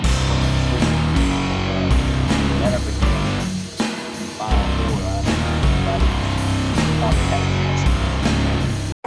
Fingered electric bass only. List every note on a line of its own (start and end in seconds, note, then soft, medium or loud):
0.05 0.75 C1 loud
0.79 1.14 D#1 loud
1.17 1.87 F#1 medium
1.91 2.26 C1 loud
2.28 2.63 C#1 loud
2.66 3.00 C1 medium
3.03 3.37 G1 loud
4.52 4.86 C1 medium
4.89 5.24 C1 medium
5.27 5.61 D#1 loud
5.64 5.98 F#1 loud
6.00 6.71 C1 loud
6.75 7.09 D#1 loud
7.11 7.82 F#1 loud
7.86 8.21 C1 loud
8.23 8.58 C#1 loud
8.60 8.92 C1 medium